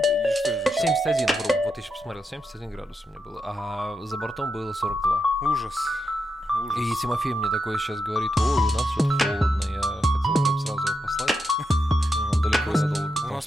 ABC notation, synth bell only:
X:1
M:4/4
L:1/16
Q:1/4=144
K:C#phr
V:1 name="Synth bell"
d2 c2 d3 e f2 e4 d2 | c'2 b2 c'3 e' f'2 e'4 d'2 | c'2 b2 c'3 e' f'2 e'4 c'2 | d'2 c'2 d'3 e' f'2 e'4 d'2 |
d'2 c'2 d'3 e' f'2 e'4 d'2 | c'2 b2 c'3 e' f'2 e'4 d'2 | c'2 b2 c'3 e' f'2 e'4 c'2 | d'2 c'2 d'3 e' f'2 e'4 d'2 |]